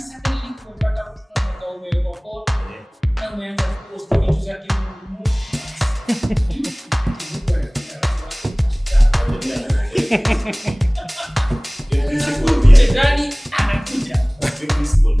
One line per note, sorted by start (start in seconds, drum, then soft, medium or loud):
0.26 kick loud
0.26 clap loud
0.81 kick loud
1.37 kick loud
1.37 clap loud
1.92 kick loud
2.48 kick loud
2.48 clap loud
3.03 kick loud
3.18 clap soft
3.59 kick loud
3.59 clap loud
4.15 kick loud
4.29 kick medium
4.70 kick loud
4.70 clap loud
5.26 kick loud
5.26 closed hi-hat medium
5.26 crash loud
5.26 tambourine medium
5.26 shaker soft
5.39 tambourine soft
5.53 open hi-hat loud
5.53 tambourine medium
5.53 high conga medium
5.53 shaker medium
5.68 closed hi-hat medium
5.68 tambourine soft
5.68 shaker soft
5.80 kick loud
5.80 clap loud
5.80 closed hi-hat medium
5.80 tambourine soft
5.80 shaker soft
5.95 closed hi-hat soft
5.95 tambourine soft
5.95 shaker soft
6.09 open hi-hat loud
6.09 tambourine medium
6.09 shaker medium
6.23 closed hi-hat medium
6.23 tambourine soft
6.23 high conga medium
6.23 low conga loud
6.23 shaker soft
6.36 kick loud
6.36 closed hi-hat medium
6.36 tambourine soft
6.36 shaker soft
6.51 closed hi-hat soft
6.51 tambourine soft
6.64 open hi-hat loud
6.64 tambourine medium
6.64 shaker medium
6.79 closed hi-hat medium
6.79 tambourine soft
6.79 shaker soft
6.92 kick loud
6.92 clap loud
6.92 closed hi-hat medium
6.92 tambourine medium
6.92 shaker soft
7.07 tambourine soft
7.07 high conga medium
7.07 low conga medium
7.20 open hi-hat loud
7.20 tambourine loud
7.20 shaker medium
7.34 closed hi-hat medium
7.34 tambourine soft
7.34 muted conga medium
7.34 shaker soft
7.48 kick loud
7.48 closed hi-hat medium
7.48 tambourine medium
7.48 shaker soft
7.62 tambourine soft
7.62 muted conga medium
7.75 open hi-hat loud
7.75 tambourine medium
7.75 high conga loud
7.75 shaker medium
7.90 closed hi-hat medium
7.90 tambourine soft
7.90 shaker soft
8.03 kick loud
8.03 clap loud
8.03 closed hi-hat medium
8.03 tambourine soft
8.03 shaker soft
8.17 closed hi-hat soft
8.17 tambourine soft
8.17 shaker soft
8.31 open hi-hat loud
8.31 tambourine medium
8.31 shaker medium
8.44 closed hi-hat medium
8.44 tambourine soft
8.44 high conga medium
8.44 low conga loud
8.44 shaker soft
8.59 kick loud
8.59 closed hi-hat medium
8.59 tambourine medium
8.59 shaker soft
8.73 closed hi-hat soft
8.73 tambourine soft
8.86 open hi-hat loud
8.86 tambourine medium
8.86 shaker medium
9.00 closed hi-hat medium
9.00 tambourine soft
9.00 muted conga medium
9.00 shaker soft
9.14 kick loud
9.14 clap loud
9.14 closed hi-hat medium
9.14 tambourine medium
9.14 shaker soft
9.28 tambourine soft
9.28 high conga medium
9.28 low conga medium
9.42 open hi-hat loud
9.42 tambourine medium
9.42 shaker medium
9.56 closed hi-hat medium
9.56 tambourine soft
9.56 muted conga medium
9.56 shaker soft
9.70 kick loud
9.70 closed hi-hat medium
9.70 tambourine soft
9.70 shaker soft
9.85 tambourine soft
9.97 open hi-hat loud
9.97 tambourine loud
9.97 high conga loud
9.97 shaker medium
10.12 closed hi-hat medium
10.12 tambourine soft
10.12 shaker soft
10.25 kick loud
10.25 clap loud
10.25 closed hi-hat medium
10.25 tambourine soft
10.25 shaker soft
10.39 closed hi-hat soft
10.39 tambourine soft
10.39 shaker soft
10.53 open hi-hat loud
10.53 tambourine loud
10.53 shaker medium
10.67 closed hi-hat medium
10.67 tambourine soft
10.67 high conga medium
10.67 low conga loud
10.67 shaker soft
10.81 kick loud
10.81 closed hi-hat medium
10.81 tambourine soft
10.81 shaker soft
10.95 closed hi-hat soft
10.95 tambourine soft
11.09 open hi-hat loud
11.09 tambourine medium
11.09 shaker medium
11.23 closed hi-hat medium
11.23 tambourine soft
11.23 shaker soft
11.37 kick loud
11.37 clap loud
11.37 closed hi-hat medium
11.37 tambourine soft
11.37 shaker soft
11.50 tambourine soft
11.50 high conga loud
11.50 low conga medium
11.65 open hi-hat loud
11.65 tambourine medium
11.65 shaker medium
11.79 closed hi-hat medium
11.79 tambourine soft
11.79 muted conga medium
11.79 shaker soft
11.92 kick loud
11.92 closed hi-hat medium
11.92 tambourine medium
11.92 shaker soft
12.06 tambourine soft
12.06 muted conga soft
12.20 open hi-hat loud
12.20 tambourine medium
12.20 high conga medium
12.20 shaker medium
12.34 closed hi-hat soft
12.34 tambourine soft
12.34 shaker soft
12.48 kick loud
12.48 clap loud
12.48 closed hi-hat medium
12.48 tambourine soft
12.48 shaker soft
12.62 closed hi-hat soft
12.62 tambourine soft
12.62 shaker soft
12.75 open hi-hat loud
12.75 tambourine medium
12.75 shaker medium
12.90 closed hi-hat medium
12.90 tambourine soft
12.90 high conga medium
12.90 low conga medium
12.90 shaker soft
13.03 kick loud
13.03 closed hi-hat medium
13.03 tambourine soft
13.03 shaker soft
13.17 closed hi-hat soft
13.17 tambourine soft
13.31 open hi-hat loud
13.31 tambourine medium
13.31 shaker medium
13.45 closed hi-hat soft
13.45 tambourine soft
13.45 muted conga medium
13.45 shaker soft
13.59 kick loud
13.59 clap loud
13.59 closed hi-hat medium
13.59 tambourine medium
13.59 shaker soft
13.73 tambourine soft
13.73 high conga medium
13.73 low conga medium
13.86 open hi-hat loud
13.86 tambourine loud
13.86 shaker medium
14.01 closed hi-hat medium
14.01 tambourine soft
14.01 muted conga medium
14.01 shaker soft
14.14 kick loud
14.14 closed hi-hat medium
14.14 tambourine medium
14.14 shaker soft
14.29 tambourine soft
14.42 open hi-hat loud
14.42 tambourine loud
14.42 high conga medium
14.42 shaker medium
14.56 closed hi-hat soft
14.56 tambourine soft
14.56 shaker soft
14.70 kick loud
14.70 clap loud
14.70 closed hi-hat medium
14.70 tambourine medium
14.70 shaker soft
14.84 closed hi-hat soft
14.84 tambourine soft
14.84 shaker soft